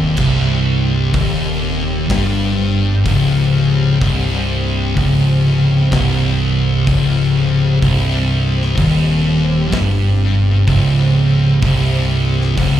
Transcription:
0.00 0.16 D#1 loud
0.00 0.17 D#2 loud
0.00 12.79 C3 medium
0.00 12.79 C4 medium
0.00 12.79 G4 medium
0.17 1.10 C1 loud
0.17 1.12 C2 loud
0.17 kick loud
0.17 crash loud
1.13 2.06 D#1 loud
1.13 2.08 D#2 loud
1.13 kick loud
1.13 open hi-hat medium
2.09 3.02 G1 medium
2.09 3.04 G2 loud
2.09 kick loud
2.09 snare loud
2.09 open hi-hat medium
3.04 3.97 C#1 medium
3.04 4.00 C#2 loud
3.04 kick loud
3.04 open hi-hat medium
4.00 4.93 C1 loud
4.00 4.95 C2 loud
4.00 kick loud
4.00 open hi-hat medium
4.96 5.88 C#1 loud
4.96 5.90 C#2 loud
4.96 kick loud
4.96 open hi-hat medium
5.91 6.83 C1 loud
5.91 6.86 C2 loud
5.91 kick loud
5.91 snare loud
5.91 open hi-hat medium
6.86 7.78 C#1 loud
6.86 7.81 C#2 loud
6.86 kick loud
6.86 open hi-hat medium
7.81 8.74 C1 loud
7.81 8.76 C2 loud
7.81 kick loud
7.81 open hi-hat medium
8.62 snare soft
8.76 9.68 D#1 loud
8.76 9.71 D#2 loud
8.76 kick loud
8.76 open hi-hat medium
9.71 10.63 G1 medium
9.71 10.66 G2 loud
9.71 kick loud
9.71 snare loud
9.71 open hi-hat medium
10.67 11.59 C#1 medium
10.67 11.61 C#2 loud
10.67 kick loud
10.67 open hi-hat medium
11.62 12.53 C1 loud
11.62 12.56 C2 loud
11.62 kick loud
11.62 open hi-hat medium
12.41 snare soft
12.56 12.79 C#1 loud
12.56 12.79 C#2 loud
12.56 kick loud
12.56 open hi-hat medium

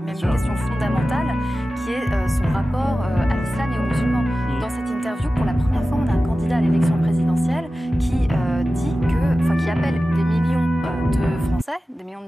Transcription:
0.00 0.26 E3 medium
0.00 0.25 D4 medium
0.00 0.26 F#4 medium
0.00 0.26 G4 medium
0.22 1.67 B1 loud
0.22 0.75 B2 medium
0.22 0.75 A3 medium
0.22 11.62 B3 medium
0.22 0.76 D4 medium
0.22 0.63 A4 loud
0.22 kick loud
0.22 closed hi-hat medium
0.26 0.77 C#5 medium
0.60 0.99 C#5 loud
0.60 closed hi-hat medium
0.76 2.74 B2 medium
0.76 2.76 A3 medium
0.81 2.77 D4 medium
0.81 snare soft
0.85 2.78 C#5 medium
0.97 1.56 B4 loud
0.97 snare loud
0.97 closed hi-hat medium
1.33 closed hi-hat medium
1.55 1.70 A4 medium
1.70 2.76 C#5 loud
1.70 closed hi-hat medium
1.90 closed hi-hat soft
2.06 kick loud
2.06 closed hi-hat medium
2.26 3.14 F#1 medium
2.26 kick medium
2.43 snare loud
2.43 closed hi-hat medium
2.63 closed hi-hat soft
2.79 3.12 B2 medium
2.79 3.13 A3 medium
2.79 3.14 D4 medium
2.79 closed hi-hat medium
2.83 3.14 D5 medium
3.01 snare soft
3.16 4.60 B1 loud
3.16 3.68 B2 medium
3.16 3.69 A3 medium
3.16 3.69 D4 medium
3.16 3.55 A4 loud
3.16 3.70 C#5 medium
3.16 kick loud
3.16 closed hi-hat medium
3.38 snare soft
3.53 4.28 C#5 loud
3.53 closed hi-hat medium
3.70 5.67 B2 medium
3.70 5.69 A3 medium
3.76 5.70 D4 medium
3.76 5.72 C#5 medium
3.90 snare loud
3.90 closed hi-hat medium
4.26 4.65 B4 loud
4.26 closed hi-hat medium
4.63 5.36 F#4 medium
4.63 closed hi-hat medium
5.00 closed hi-hat medium
5.20 kick medium
5.36 6.07 F#1 medium
5.36 snare loud
5.36 closed hi-hat medium
5.56 kick loud
5.71 6.05 B2 medium
5.71 6.05 A3 medium
5.71 6.06 D4 medium
5.71 closed hi-hat medium
5.76 6.07 D5 medium
5.94 snare soft
6.09 7.53 E2 loud
6.09 6.61 E3 medium
6.09 6.62 D4 medium
6.09 6.62 F#4 medium
6.09 kick loud
6.09 closed hi-hat medium
6.13 6.63 G4 medium
6.46 closed hi-hat medium
6.62 8.60 E3 medium
6.62 8.61 D4 medium
6.67 8.63 F#4 medium
6.67 snare soft
6.71 8.64 G4 medium
6.82 snare loud
6.82 closed hi-hat medium
7.19 closed hi-hat medium
7.55 closed hi-hat medium
7.75 closed hi-hat soft
7.92 kick loud
7.92 closed hi-hat medium
8.12 8.99 B1 medium
8.12 kick medium
8.29 snare loud
8.29 closed hi-hat medium
8.49 closed hi-hat soft
8.65 8.98 E3 medium
8.65 8.98 D4 medium
8.65 8.99 F#4 medium
8.65 closed hi-hat medium
8.69 9.00 G4 medium
8.87 snare soft
9.00 10.85 E2 loud
9.00 9.53 E3 medium
9.00 9.54 D4 medium
9.00 9.54 F#4 medium
9.00 9.20 B4 loud
9.00 kick loud
9.00 closed hi-hat loud
9.05 9.55 G4 medium
9.24 snare soft
9.39 10.13 D5 loud
9.39 closed hi-hat medium
9.55 10.80 E3 medium
9.55 10.81 D4 medium
9.60 10.83 F#4 medium
9.60 10.84 G4 medium
9.75 snare loud
9.75 closed hi-hat medium
10.12 11.58 B4 loud
10.12 closed hi-hat medium
10.49 closed hi-hat medium
10.83 11.02 B1 medium
10.83 10.99 E3 medium
10.83 11.00 D4 medium
10.83 11.00 F#4 medium
10.83 closed hi-hat medium
10.87 11.01 G4 medium
11.00 11.62 E3 medium
11.00 11.62 D4 medium
11.05 11.20 D2 medium
11.05 11.62 F#4 medium
11.05 kick medium
11.09 11.62 G4 medium
11.23 snare loud
11.23 closed hi-hat medium
11.42 kick loud

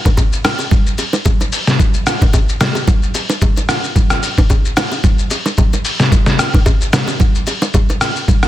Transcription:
0.05 kick medium
0.05 low bongo medium
0.05 shaker soft
0.17 kick medium
0.17 high bongo medium
0.17 shaker medium
0.33 shaker medium
0.44 cross-stick loud
0.44 open hi-hat medium
0.44 low bongo medium
0.44 shaker medium
0.59 high bongo medium
0.59 shaker medium
0.71 kick loud
0.71 low conga medium
0.71 shaker medium
0.86 shaker medium
0.98 open hi-hat medium
0.98 high bongo medium
0.98 shaker medium
1.13 low bongo medium
1.13 shaker medium
1.25 kick loud
1.25 high bongo medium
1.25 low conga medium
1.25 shaker medium
1.41 low bongo medium
1.41 shaker medium
1.52 open hi-hat medium
1.52 shaker loud
1.67 snare medium
1.67 shaker medium
1.79 kick loud
1.79 low conga medium
1.79 shaker medium
1.94 shaker medium
2.06 cross-stick loud
2.06 open hi-hat medium
2.06 shaker loud
2.21 kick medium
2.21 low bongo medium
2.21 shaker soft
2.33 kick medium
2.33 high bongo medium
2.33 shaker medium
2.49 shaker medium
2.61 cross-stick loud
2.61 snare medium
2.61 open hi-hat medium
2.61 low bongo medium
2.61 shaker loud
2.75 high bongo medium
2.75 shaker medium
2.88 kick loud
2.88 low conga medium
2.88 shaker medium
3.03 shaker medium
3.14 open hi-hat medium
3.14 high bongo medium
3.14 shaker medium
3.30 low bongo medium
3.30 shaker medium
3.41 kick loud
3.41 high bongo medium
3.41 low conga medium
3.41 shaker medium
3.57 low bongo medium
3.57 shaker medium
3.69 cross-stick medium
3.69 open hi-hat medium
3.69 shaker medium
3.84 shaker soft
3.96 kick loud
3.96 low conga medium
3.96 shaker medium
4.10 cross-stick loud
4.10 shaker medium
4.23 open hi-hat medium
4.23 shaker loud
4.37 kick medium
4.37 low bongo medium
4.37 shaker soft
4.50 kick medium
4.50 high bongo medium
4.50 shaker medium
4.65 shaker medium
4.77 cross-stick loud
4.77 open hi-hat medium
4.77 low bongo medium
4.77 shaker loud
4.92 high bongo medium
4.92 shaker medium
5.04 kick loud
5.04 low conga medium
5.04 shaker medium
5.19 shaker medium
5.30 open hi-hat medium
5.30 high bongo medium
5.30 shaker medium
5.46 low bongo medium
5.46 shaker medium
5.57 kick loud
5.57 high bongo medium
5.57 low conga medium
5.57 shaker medium
5.73 low bongo medium
5.73 shaker medium
5.85 open hi-hat medium
5.85 shaker loud
6.00 snare medium
6.00 shaker medium
6.12 kick loud
6.12 low conga medium
6.12 shaker medium
6.26 snare medium
6.26 shaker medium
6.39 cross-stick loud
6.39 open hi-hat medium
6.39 shaker loud
6.53 kick medium
6.53 low bongo medium
6.53 shaker soft
6.66 kick medium
6.66 high bongo medium
6.66 shaker medium
6.81 shaker medium
6.93 cross-stick loud
6.93 snare medium
6.93 open hi-hat medium
6.93 low bongo medium
6.93 shaker loud
7.08 high bongo medium
7.08 shaker medium
7.20 kick loud
7.20 low conga medium
7.20 shaker medium
7.35 shaker medium
7.47 open hi-hat medium
7.47 high bongo medium
7.47 shaker medium
7.62 low bongo medium
7.62 shaker medium
7.74 kick loud
7.74 high bongo medium
7.74 low conga medium
7.74 shaker medium
7.89 low bongo medium
7.89 shaker medium
8.01 cross-stick medium
8.01 open hi-hat medium
8.01 shaker medium
8.16 shaker medium
8.28 kick loud
8.28 low conga medium
8.28 shaker medium
8.43 cross-stick loud
8.43 shaker medium

